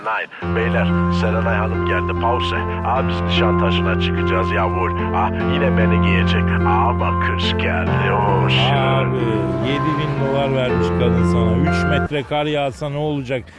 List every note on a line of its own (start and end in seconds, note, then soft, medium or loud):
0.42 2.95 F2 soft
0.89 1.73 F4 soft
1.31 2.02 G4 soft
1.74 3.35 F4 soft
2.16 4.57 C4 soft
2.55 4.97 A3 soft
2.96 5.39 F2 soft
3.37 4.16 F4 soft
3.77 4.46 G4 soft
4.17 5.79 F4 soft
4.58 6.98 C4 soft
4.98 7.41 A3 soft
5.40 7.88 F2 medium
5.80 6.59 F4 soft
6.19 6.87 G4 soft
6.60 7.89 F4 soft
6.99 9.67 C4 soft
7.43 7.89 A3 soft
7.86 10.72 C2 medium
8.28 9.18 E4 soft
8.75 9.53 F4 soft
9.19 10.72 E4 soft
9.69 12.06 C4 soft
10.17 10.72 A#3 soft
10.69 12.06 F2 soft
10.69 12.06 A4 medium
11.17 12.06 F4 soft
11.66 12.06 G4 soft
11.66 12.06 F5 medium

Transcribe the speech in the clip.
Nein. Beyler Serenay Hanım geldi pause. Aa biz nişantaşına çıkacağız yavur. Ah yine beni giyecek. Ama kış geldi. Oh shit. Abi 7000 dolar vermiş kadın sana. 3 metre kar yağsa ne olacak?